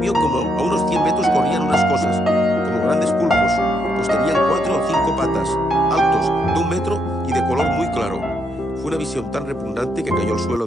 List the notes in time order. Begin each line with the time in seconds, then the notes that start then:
Already playing: C#2 F3 A#3 F4 A#4 C5
0.15 D#2 A#5
0.44 F#3 A#3 D#4
0.70 F#3 A#3 D#4
0.96 F#3 A#3 D#4 G#5
1.23 F#3 A#3 D#4 F#5
1.50 F#3 A#3 D#4
1.71 F#2 F5
2.01 F#3 A#3 D#4
2.26 F#3 A#3 D#4 D#5
2.56 F#3 A#3 D#4
2.82 F#3 A#3 D#4
3.07 F#3 A#3 D#4
3.31 A#1 F5
3.57 G3 C#4 G4
3.84 G3 C#4 G4
4.09 G3 C#4 G4 D#5
4.35 G3 C#4 G4 C#5
4.65 G3 C#4 G4
4.93 C2 A#5
5.21 E3 C#4 G4
5.48 E3 C#4 G4
5.71 E3 C#4 G4 G#5
5.97 E3 C#4 G4 G5
6.23 E3 C#4 G4
6.43 F2
6.48 G#5
6.77 F3 C4 G#4
7.05 F3 C4 G#4
7.32 F3 C4 G#4 G5
7.59 A#1 F5
7.92 G3 C#4 G4
8.22 C2 E5
8.58 G3 C4 G4
8.91 G3 C4 G4
9.22 G3 C4 G4
9.53 G3 C4 G4
9.82 G3 C4 G4
10.09 F2 G#3 C4 F4 C5 C6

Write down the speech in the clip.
vio como a unos cien metros corrían unas cosas, como grandes pulpos, pues tenían cuatro o cinco patas, altos, de un metro y de color muy claro. Fue una visión tan repugnante que cayó al suelo